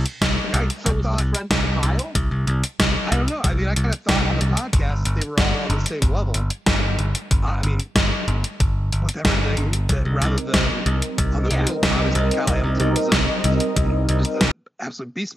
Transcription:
0.06 closed hi-hat
0.22 C2, kick, snare, closed hi-hat
0.54 C2, closed hi-hat
0.70 closed hi-hat
0.86 C2, kick, closed hi-hat
1.18 C2, closed hi-hat
1.35 closed hi-hat
1.51 C2, kick, snare, closed hi-hat
1.83 C2, closed hi-hat
1.99 closed hi-hat
2.15 C2, kick, closed hi-hat
2.31 C2
2.47 C2, closed hi-hat
2.64 closed hi-hat
2.80 C2, kick, snare, closed hi-hat
3.12 C2, closed hi-hat
3.28 closed hi-hat
3.44 C2, kick, closed hi-hat
3.76 C2, closed hi-hat
3.93 closed hi-hat
4.09 C2, kick, snare, closed hi-hat
4.41 C2, closed hi-hat
4.57 closed hi-hat
4.73 G1, kick, closed hi-hat
4.89 G1
5.05 G1, closed hi-hat
5.21 closed hi-hat
5.38 G1, kick, snare, closed hi-hat
5.70 G1, closed hi-hat
5.86 closed hi-hat
6.02 G1, kick, closed hi-hat
6.34 G1, closed hi-hat
6.50 closed hi-hat
6.66 G1, kick, snare, closed hi-hat
6.99 G1, closed hi-hat
7.15 closed hi-hat
7.31 G1, kick, closed hi-hat
7.47 G1
7.63 G1, closed hi-hat
7.79 closed hi-hat
7.96 G1, kick, snare, closed hi-hat
8.28 G1, closed hi-hat
8.44 closed hi-hat
8.60 G1, kick, closed hi-hat
8.92 G1, closed hi-hat
9.09 closed hi-hat
9.25 G1, kick, snare, closed hi-hat
9.57 G1, closed hi-hat
9.73 closed hi-hat
9.89 C2 G3 C4 D#4 A#4 D#5, kick, closed hi-hat
10.05 C2
10.21 C2, closed hi-hat
10.38 closed hi-hat
10.54 C2, kick, snare, closed hi-hat
10.86 C2, closed hi-hat
11.02 closed hi-hat
11.18 C2, kick, closed hi-hat
11.51 C2, closed hi-hat
11.67 closed hi-hat
11.83 C2, kick, snare, closed hi-hat
12.15 C2, closed hi-hat
12.31 closed hi-hat
12.47 C2, kick, closed hi-hat
12.63 C2
12.80 C2, closed hi-hat
12.96 closed hi-hat
13.12 C2, kick, snare, closed hi-hat
13.44 C2, closed hi-hat
13.60 closed hi-hat
13.76 C2, kick, closed hi-hat
14.09 C2, closed hi-hat
14.25 closed hi-hat
14.41 C2, kick, snare, closed hi-hat

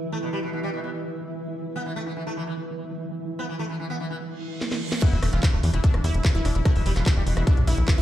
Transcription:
Already playing: E3 E4 B4 E5 E6
0.12 A3
0.23 B2
0.33 G3
0.43 B2
0.53 B2
0.63 G3
0.74 B2
0.84 B2
1.76 B3
1.86 E3
1.96 A3
2.06 E3
2.16 E3
2.27 A3
2.37 E3
2.47 E3
3.39 B3
3.49 E3
3.59 A3
3.69 E3
3.80 E3
3.90 B3
4.00 E3
4.10 E3
4.21 reverse cymbal
4.61 snare
4.72 snare
4.92 snare
5.02 E3 B3 E4, kick, cross-stick, closed hi-hat, crash, sub drop
5.12 E1 E3 E5
5.23 E1 A3, cross-stick, open hi-hat
5.33 E1 E3 F4, closed hi-hat
5.43 E3, kick, clap, closed hi-hat
5.53 E1 A3, cross-stick
5.63 E2 E3, open hi-hat
5.74 E1 E3 E4, cross-stick, closed hi-hat
5.84 D4, kick, closed hi-hat
5.94 E1, cross-stick, closed hi-hat
6.04 E2 E4, open hi-hat
6.14 E1, closed hi-hat
6.25 B4, kick, cross-stick, clap, closed hi-hat
6.35 E1 E4, closed hi-hat
6.45 E1 D4, cross-stick, open hi-hat
6.55 E1 E4, closed hi-hat
6.65 A3 E4, kick, cross-stick, closed hi-hat
6.76 E1 B2 E5, open hi-hat
6.86 E1 G3, open hi-hat
6.96 E1 B2 F4, cross-stick, clap, closed hi-hat
7.06 B2, kick, clap, closed hi-hat
7.16 E1 G3, cross-stick
7.27 E1 B2, open hi-hat
7.37 E1 B2 E4, cross-stick, closed hi-hat
7.47 D4, kick, closed hi-hat
7.57 B1, closed hi-hat
7.67 B1 E4, cross-stick, open hi-hat
7.78 B1, closed hi-hat
7.88 B4, kick, cross-stick, clap, closed hi-hat
7.98 G1 E4, closed hi-hat

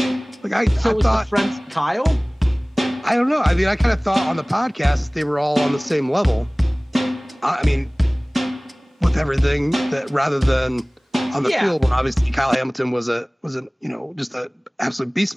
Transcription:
0.33 shaker
0.67 kick, closed hi-hat
1.01 kick, shaker
1.36 snare, closed hi-hat
1.72 closed hi-hat, shaker
2.05 kick, closed hi-hat
2.42 kick, shaker
2.77 snare, closed hi-hat
3.12 shaker
3.46 kick, closed hi-hat
3.80 kick, shaker
4.14 snare, closed hi-hat
4.50 shaker
4.83 kick, closed hi-hat
5.21 shaker
5.55 snare, closed hi-hat
5.90 shaker
6.24 kick, closed hi-hat
6.59 kick, shaker
6.93 snare, closed hi-hat
7.29 closed hi-hat, shaker
7.63 kick, closed hi-hat
8.00 kick, shaker
8.35 snare, closed hi-hat
8.69 shaker
9.03 kick, closed hi-hat
9.38 kick, shaker
9.72 snare, closed hi-hat
10.07 shaker
10.41 kick, closed hi-hat
10.78 shaker
11.13 snare, closed hi-hat
11.48 shaker
11.82 kick, closed hi-hat
12.17 kick, shaker
12.51 closed hi-hat

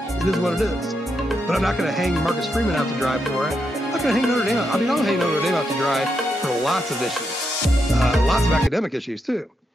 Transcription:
Already playing: A#2 C#4 F4, riser
0.09 A#1 C#4 F5, shaker
0.21 low woodblock, shaker
0.29 A#3, cross-stick, shaker
0.36 G#4
0.45 G#3, shaker
0.58 A#1, shaker
0.70 C#4
0.82 A#3 C#5, shaker
1.06 A#1 C4, shaker
1.18 A#1 C#4, low woodblock
1.31 G#3 A#5, cross-stick, shaker
1.55 A#1 G#4 F5, shaker
1.79 C#3 C#4 G#5, shaker
1.91 C#4
2.04 C#2 C#4 F5, shaker
2.16 low woodblock, shaker
2.27 A#3 C4, cross-stick, shaker
2.41 G#3, shaker
2.53 C#2, shaker
2.65 C#4 D#4 F4
2.77 A#3 D#5, low woodblock, shaker
3.01 C#2 C4, shaker
3.13 C#2 C#4
3.26 G#3 C6, cross-stick, shaker
3.50 C#2 G#4 F#5, shaker
3.74 A#2 C#4 G#5, shaker
3.87 C#4
3.99 A#1 C#4 F5, shaker
4.09 A#3, low woodblock, shaker
4.23 A#3, cross-stick, shaker
4.28 C#4
4.36 G#3, shaker
4.47 A#1, shaker
4.60 C#4 G#4
4.72 A#3 C#5, shaker
4.96 A#1 C4, shaker
5.08 A#1 C#4, low woodblock
5.21 G#3 C#6, cross-stick, shaker
5.45 A#1 G#4 G#5, shaker
5.70 D#3 C#4 A#5, shaker
5.82 C#4
5.94 D#2 C#4 F#5, shaker
6.06 low woodblock, shaker
6.19 A#3, cross-stick, shaker
6.31 G#3, shaker
6.43 D#2, shaker
6.55 C#4 F4 F#4
6.67 A#3 F5, reverse cymbal, low woodblock, shaker
6.92 D#2 C4, shaker
7.04 D#2 C#4
7.16 A#3, cross-stick, shaker
7.41 D#2 D#4, shaker
7.65 A#2 C#4 F5, kick, crash, shaker
7.77 C#4
7.81 A#3 G#4
7.89 A#1 C#4, shaker
8.02 C#5, low woodblock, shaker
8.14 A#3 A#5, kick, cross-stick, shaker
8.26 G#3, shaker
8.38 A#1, shaker
8.50 C#4
8.63 A#3 G#5, kick, shaker

